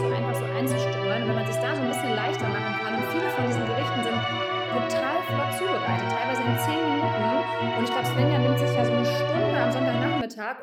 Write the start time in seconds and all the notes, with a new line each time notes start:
Already playing: B2 E4 G4 B4
0.10 B2 E4 G4 C#5
0.68 B2 E4 G4 D5
1.27 B2 E4 G4 E5
1.84 B2 E4 G4 F#5
2.41 B2 E4 G4 A4 G5
2.97 B2 E4 G4 B4
3.21 A5
3.30 G5
3.38 A#2 F#5
3.42 E4
3.47 F#4 G5
3.51 E4 C#5
3.55 A#1 A#2 F#4 C#5 F#5
4.13 A#2 E4 F#4 D5
4.70 A#2 E4 F#4 C#5 E5
5.27 A#2 E4 F#4 F#5
5.86 A#2 E4 F#4 A#4 G5
6.43 A#2 E4 F#4 F#5
7.02 A#2 E4 F#4 E5
7.60 A#2 E4 F#4 F#5
8.01 B2 D4
8.09 F#4
8.14 D4 F#4 B4
8.18 B1 B2 F#4 D5
8.76 B2 D4 F#4
9.34 B2 D4 E4 F#4 E5
9.91 B2 D4 F#4 F#5